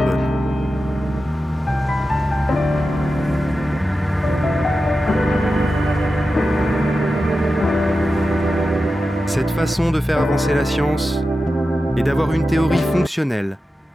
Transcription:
Already playing: C2 C3 D3 D#3 A3 C4 G4 A4
0.00 D#5
1.25 D#2
1.67 C2 G5
1.88 B5
2.10 C#2 A5
2.31 G5
2.49 D2 D3 C4 E4
2.53 E3 F#3 C4 F4 D5
2.60 F#4
3.81 F#2
4.23 F1 E3 F#3 C4 D5
4.43 E5
4.65 F#1 F#5
4.87 D5
5.06 G1 G2 G3 A3 B3 D4 F#4 G4 A#4 B4 F#5
5.16 B4
5.75 D5
5.95 B4
6.30 B4
6.35 B1 B2 G3 A3 D#4 G4 B4 D5
6.40 A4
6.80 D2
7.02 G4
7.21 D#2 A4
7.60 E2 E3 G3 D4 E4
7.65 E4 F#4 B4 D5
8.92 G2
9.34 A#1
9.77 B1
10.16 C2 C3 C4 D4 E4 A4 B4
10.21 B4 D5
10.83 B4
11.05 G4
11.46 E2 C4 E4 G4
11.90 C2
12.31 C#2 D4 E4 B4
12.70 D3 G3 C4 E4
12.75 D2 C4 E4 F#4 A4 D5, snare
12.81 G4

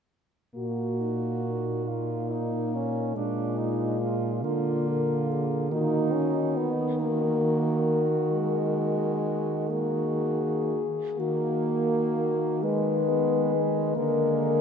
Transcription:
0.55 A#2 A#3 F#4
1.00 D#4
1.45 D#4
1.87 A#3 F4
2.31 D#4
2.74 C#4
3.15 A#2 G#3 D4 F4
3.58 D#4
4.01 F4
4.43 D3 A#3 F4
4.88 A#4
5.31 G#4
5.70 D#3 A#3 D#4 F#4
6.13 C#4
6.57 B3
7.00 A#3 F#4 A#4
8.32 G#3
9.70 A#3 F#4 G#4
11.18 D#3 A#3 F#4
12.63 G#3 B4
13.09 B3
13.54 G#3
13.96 D3 G#3 A#3 A#4

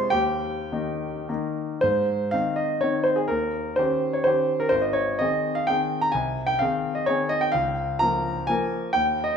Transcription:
Already playing: F4 C5 C6
0.10 D#2 G4 G5
0.72 D#3 A#3 D#4
1.29 D#3 A#3 D#4
1.81 G#2 C5
2.31 D#3 C4 D#4 F5
2.56 D#5
2.81 D#3 C4 D#4 C#5
3.04 C5
3.16 G#4
3.28 D#2 A#4
3.76 D#3 C#4 G4 C5
4.13 C#5
4.24 D#3 C#4 G4 C5
4.60 A#4
4.69 G#1 C5
4.81 D#5
4.93 C#5
5.19 D#3 C4 G#4 D#5
5.55 F5
5.67 D#3 C4 G#4 G5
6.01 A#5
6.12 C2 G#5
6.47 G5
6.59 D#3 C4 G#4 F5
6.95 D#5
7.06 D#3 C4 G#4 C#5
7.29 D#5
7.41 G5
7.52 C#2 F5
7.99 F3 A#3 A#4 A#5
8.47 F3 A#3 A#4 G#5
8.93 D#2 G5
9.24 D#5

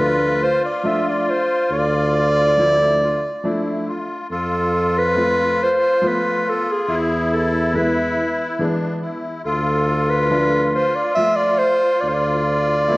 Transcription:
Already playing: D2 F3 A3 F4 B4
0.00 D4
0.43 C5
0.65 D5
0.83 F3 A3 D4 E5
1.09 D5
1.30 C5
1.70 D2 D5
2.57 F3 A3 D4 E4
3.01 F4
3.43 F3 A3 D4 E4
3.88 F4
4.30 F2 F4 A4
4.98 B4
5.15 F3 A3 C4
5.63 C5
6.01 F3 A3 B3
6.07 B4
6.49 A4
6.72 G#4
6.88 E2 E4
7.34 A4
7.74 E3 G#3 B3 B4
8.59 E3 G#3 B3 D4
9.02 E4
9.45 D2 F4 A4
10.10 B4
10.30 F3 A3 D4
10.75 C5
10.95 D5
11.15 F3 A3 E5
11.36 D5
11.58 C5
12.01 D2 D5
12.08 C5
12.14 D5
12.87 F3 A3 B3 E4

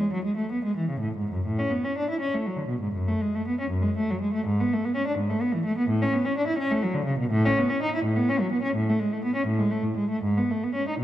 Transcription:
0.13 F#3
0.24 G#3
0.37 A3
0.52 B3
0.64 G#3
0.77 E3
0.90 C#3
1.00 A2
1.17 G#2
1.32 F#2
1.46 A2
1.59 C#4
1.70 B3
1.84 C#4
1.98 D4
2.10 E4
2.20 C#4
2.34 A3
2.46 F#3
2.57 D3
2.68 B2
2.81 G#2
2.93 F#2
3.08 A3
3.21 G#3
3.35 A3
3.47 B3
3.60 C#4
3.70 F#2
3.82 G#3
3.97 A3
4.10 F#3
4.21 G#3
4.34 A3
4.47 G#2
4.60 B3
4.73 A3
4.85 B3
4.95 C#4
5.07 D4
5.18 G#2
5.30 A3
5.41 B3
5.53 E3
5.65 A3
5.77 B3
5.89 A2
6.02 C#4
6.13 B3
6.25 C#4
6.38 D4
6.47 E4
6.58 C#4
6.71 A3
6.83 F#3
6.94 D3
7.05 C#3
7.19 B2
7.30 A2
7.45 C#4
7.58 B3
7.69 C#4
7.83 D#4
7.96 E4
8.04 A2
8.16 B3
8.29 C#4
8.40 F#3
8.52 B3
8.62 C#4
8.75 A2
8.89 A3
8.99 G#3
9.13 A3
9.24 B3
9.35 C#4
9.46 A2
9.59 G#3
9.71 A3
9.83 A2
9.97 G#3
10.10 A3
10.23 G#2
10.38 B3
10.51 A3
10.63 B3
10.74 C#4
10.88 D#4
10.99 B2

